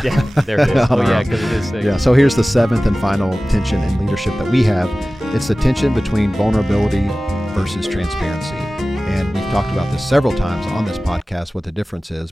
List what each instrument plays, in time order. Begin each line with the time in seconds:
0.10 upright bass C#2, cello G#2, nylon-string guitar G#3 A#3 C#4, cuban tres C#4 F4 G#4, high conga, long guiro, claves, maracas
0.68 upright bass C2, cello C3, nylon-string guitar A#3 C4 E4, cuban tres G4 A#4 C5, high conga, long guiro, claves, maracas
1.05 upright bass C2, cello C3, nylon-string guitar A#3 C4 E4, cuban tres G4 A#4 C5, high conga, long guiro, claves, maracas
1.24 upright bass F2, nylon-string guitar C3 D#3 G#3 C4 F4, cello F4, long guiro, claves, maracas
1.43 cello D#4, cuban tres F4, high conga, maracas
1.53 upright bass F2
1.62 nylon-string guitar D#3 G#3 C4 F4, high conga, short guiro, claves, maracas
1.81 nylon-string guitar D#3 G#3 C4 F4, cello C4, cuban tres D#5, high conga, short guiro, maracas
1.91 upright bass A#1
2.00 upright bass D#2, muted nylon-string guitar stroke, high conga, long guiro, maracas
2.10 upright bass D#2
2.18 nylon-string guitar G3 A#3 D#4 G4, cello A#3, cuban tres A#4, high conga, maracas
2.38 nylon-string guitar G3 A#3 D#4 G4, high conga, short guiro, claves, maracas
2.47 upright bass G#2
2.57 cello C#4, cuban tres G#4, high conga, short guiro, maracas
2.75 upright bass C#2, nylon-string guitar C#3 F3 G#3 C#4 F4 A#4, cuban tres F4, high conga, long guiro, maracas
2.94 cello C4, cuban tres A#4, high conga, claves, maracas
3.03 upright bass C#2
3.13 nylon-string guitar G#3 C#4 F4 A#4, high conga, short guiro, maracas
3.32 nylon-string guitar F3 G#3 C#4 F4 A#4, cello A#3, cuban tres E4, high conga, short guiro, maracas
3.41 upright bass C#2
3.51 upright bass C2, muted nylon-string guitar stroke, high conga, long guiro, maracas
3.60 upright bass C2
3.68 nylon-string guitar E3 A#3 C4 E4, cuban tres G4, claves, maracas
3.88 nylon-string guitar E3 A#3 C4 E4, high conga, short guiro, maracas
3.98 upright bass G2
4.07 cuban tres C4, high conga, short guiro, maracas
4.26 upright bass F2, nylon-string guitar C3 D#3 G#3 C4 F4, cello G4, long guiro, claves, maracas
4.44 cello F4, cuban tres F4, high conga, maracas
4.54 upright bass F2
4.64 nylon-string guitar D#3 G#3 C4 F4, high conga, short guiro, claves, maracas
4.82 nylon-string guitar D#3 G#3 C4 F4, cello D#4, cuban tres D#5, high conga, short guiro, maracas
4.92 upright bass F2
5.01 upright bass D#2, muted nylon-string guitar stroke, high conga, long guiro, maracas
5.11 upright bass D#2
5.20 nylon-string guitar G3 A#3 D#4 G4, cello C#4, cuban tres A#4, high conga, maracas
5.39 nylon-string guitar G3 A#3 D#4 G4, high conga, short guiro, claves, maracas
5.48 upright bass A#1
5.57 cello D#4, cuban tres G#4, high conga, short guiro, maracas
5.77 upright bass C#2, nylon-string guitar C#3 F3 G#3 C#4 F4 A#4, cuban tres F4, high conga, long guiro, maracas
5.95 cello C#4, cuban tres A#4, claves, maracas
6.05 upright bass C#2
6.14 nylon-string guitar G#3 C#4 F4 A#4, high conga, short guiro, maracas
6.32 nylon-string guitar F3 G#3 C#4 F4 A#4, cello C4, cuban tres E4, high conga, short guiro, maracas
6.43 upright bass C#2
6.52 upright bass C2, muted nylon-string guitar stroke, high conga, long guiro, maracas
6.61 upright bass C2
6.71 nylon-string guitar E3 A#3 C4 E4, cuban tres G4, claves, maracas
6.90 nylon-string guitar E3 A#3 C4 E4, high conga, short guiro, maracas
6.99 upright bass E2
7.08 cuban tres C4, cello D#4, high conga, short guiro, maracas
7.27 upright bass F2, nylon-string guitar C3 D#3 G#3 C4 F4, long guiro, claves, maracas
7.47 cuban tres F4, high conga, maracas
7.56 upright bass F2, cello G4
7.65 nylon-string guitar D#3 G#3 C4 F4, cello F4, high conga, short guiro, claves, maracas
7.84 nylon-string guitar D#3 G#3 C4 F4, cuban tres D#5, high conga, short guiro, maracas
7.93 upright bass F2
8.02 upright bass D#2, cello G4, muted nylon-string guitar stroke, high conga, long guiro, maracas
8.12 upright bass D#2
8.21 nylon-string guitar G3 A#3 D#4 G4, cello D#4, cuban tres A#4, high conga, maracas
8.40 nylon-string guitar G3 A#3 G4, high conga, short guiro, claves, maracas
8.50 upright bass A#1
8.60 cuban tres G#4, high conga, short guiro, maracas
8.78 upright bass C#2, nylon-string guitar C#3 F3 G#3 C#4 F4 A#4, cuban tres F4, cello F4, long guiro, maracas
8.97 cello G#4, cuban tres A#4, high conga, claves, maracas
9.07 upright bass C#2
9.16 nylon-string guitar G#3 C#4 A#4, high conga, short guiro, maracas
9.34 nylon-string guitar F3 G#3 C#4 F4 A#4, cuban tres E4, cello G4, high conga, short guiro, maracas
9.45 upright bass B1
9.54 upright bass C2, muted nylon-string guitar stroke, high conga, long guiro, maracas
9.63 upright bass C2
9.72 nylon-string guitar E3 A#3 C4 E4, cuban tres G4, claves, maracas
9.91 nylon-string guitar E3 A#3 C4 E4, high conga, short guiro, maracas
10.01 upright bass C2
10.10 cuban tres C4, high conga, short guiro, maracas
10.29 upright bass F2, nylon-string guitar C3 D#3 G#3 C4 F4, cello F4, long guiro, claves, maracas
10.49 cello D#4, cuban tres F4, high conga, maracas
10.57 upright bass F2
10.67 nylon-string guitar D#3 G#3 C4 F4, high conga, short guiro, claves, maracas
10.86 nylon-string guitar D#3 G#3 C4 F4, cello C4, cuban tres D#5, high conga, short guiro, maracas
10.95 upright bass F2
11.05 upright bass D#2, cello D#4, muted nylon-string guitar stroke, high conga, long guiro, maracas
11.15 upright bass D#2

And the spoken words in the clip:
Yeah, there it is. oh yeah, because it is six. Yeah. So here's the seventh and final tension in leadership that we have. It's the tension between vulnerability versus transparency. And we've talked about this several times on this podcast, what the difference is.